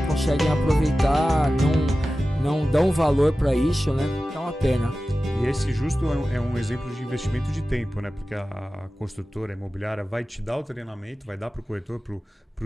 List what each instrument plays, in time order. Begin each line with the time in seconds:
Already playing: steel-string acoustic guitar C3 E3 G3 C4 E4 C5, grand piano C4 E4 F#4 G4, clean electric guitar G4, ambient pad G4 C5 E5 C6
0.10 fingered electric bass C2, shaker
0.24 steel-string acoustic guitar G3 C4 E4 C5, shaker
0.39 fingered electric bass G1, steel-string acoustic guitar C3 E3 G3 C4 E4 C5, clean electric guitar B4, snare, shaker
0.54 steel-string acoustic guitar G3 C4 E4 C5
0.69 fingered electric bass C2, clean electric guitar A4, kick, shaker
0.84 steel-string acoustic guitar G3 C4 E4 C5, shaker
0.99 clean electric guitar G4, kick, snare, shaker
1.13 steel-string acoustic guitar G3 C4 E4 C5, snare
1.28 fingered electric bass C2, steel-string acoustic guitar G3 C4 E4 C5, high tom, shaker
1.44 high tom
1.58 fingered electric bass D2, steel-string acoustic guitar C3 E3 G3 C4 E4 C5, mid tom, shaker
1.74 mid tom
1.88 fingered electric bass F1, steel-string acoustic guitar G3 C4 E4 C5, floor tom, shaker
2.03 steel-string acoustic guitar G3 C4 E4 C5, floor tom
2.18 fingered electric bass G1, steel-string acoustic guitar G3 D4 G4 B4
2.47 steel-string acoustic guitar G3 D4 G4 B4
2.62 fingered electric bass G1, steel-string acoustic guitar D4 G4 B4
2.77 fingered electric bass F1, steel-string acoustic guitar G3 D4 G4 B4
3.07 fingered electric bass G1, steel-string acoustic guitar G3 D4 G4 B4
3.37 fingered electric bass B1
3.53 steel-string acoustic guitar D4 G4 B4
3.67 fingered electric bass G1, steel-string acoustic guitar G3 D4 G4 B4
3.98 steel-string acoustic guitar G3 D4 G4 B4
4.29 steel-string acoustic guitar G3 D4 G4 B4
4.45 steel-string acoustic guitar D4 G4 B4
4.60 fingered electric bass G1, steel-string acoustic guitar G3 D4 G4 B4
4.91 steel-string acoustic guitar G3 D4 G4 B4
5.08 fingered electric bass G1, steel-string acoustic guitar D4 G4 B4
5.23 fingered electric bass F1, steel-string acoustic guitar G3 D4 G4 B4
5.55 fingered electric bass G1, steel-string acoustic guitar G3 D4 G4 B4
5.89 fingered electric bass B1
6.05 steel-string acoustic guitar D4 G4 B4
6.22 fingered electric bass G1, steel-string acoustic guitar G3 D4 G4 B4
6.55 steel-string acoustic guitar G3 D4 G4 B4
6.89 steel-string acoustic guitar G3 D4 G4 B4
7.07 steel-string acoustic guitar D4 G4 B4
7.23 fingered electric bass G1, steel-string acoustic guitar G3 D4 G4
7.28 steel-string acoustic guitar B4